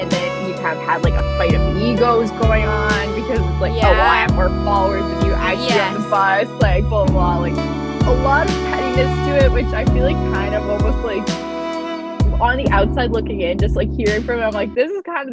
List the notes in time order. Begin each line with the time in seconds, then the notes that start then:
Already playing: C#2 B2 C#3 G#3 B3 D#4 E4 F#4 B4 F#5 E6
0.11 C#5, snare, closed hi-hat
0.57 B4, closed hi-hat
1.03 C#2 D5, kick, closed hi-hat
1.47 D2 C#3 F#3 A3 F#4 A4 C#6 D6, kick, closed hi-hat
1.53 E4 F#4
1.97 B4, closed hi-hat
2.43 C#2 A4, kick, closed hi-hat
2.89 snare, closed hi-hat
3.30 F4
3.36 D2 F#4, closed hi-hat
3.82 C2 F#4, kick, closed hi-hat
4.25 C#2 C#3 E3 G#3 B3 G#4 B4 D#5 D#6, kick, closed hi-hat
4.30 E4 F#4 D#5
4.76 closed hi-hat
5.21 kick, closed hi-hat
5.68 snare, closed hi-hat
6.14 closed hi-hat
6.61 C#2, kick, closed hi-hat
7.04 D2 F#3 A3 C#4 D4 A4 F#5 D6, kick, closed hi-hat
7.08 E4 F4 C#6
7.19 F#4
7.55 E4, closed hi-hat
8.00 C#2 F#4, kick, closed hi-hat
8.48 snare, closed hi-hat
8.94 D2, closed hi-hat
9.40 C2, kick, closed hi-hat
9.84 C#2 G#3 B3 C#4 F#4 B4 D#6, kick, closed hi-hat
9.88 E4 F#4 D#5
10.35 closed hi-hat
10.80 kick, closed hi-hat
11.27 E4, snare, closed hi-hat
11.73 closed hi-hat
12.20 C2, kick, closed hi-hat
12.63 C#2 G#3 B3 C#4, kick, closed hi-hat
12.68 D#4 E4 F#4
13.14 closed hi-hat
13.59 C#2, kick, closed hi-hat
14.06 snare, closed hi-hat
14.52 D#2 E4, closed hi-hat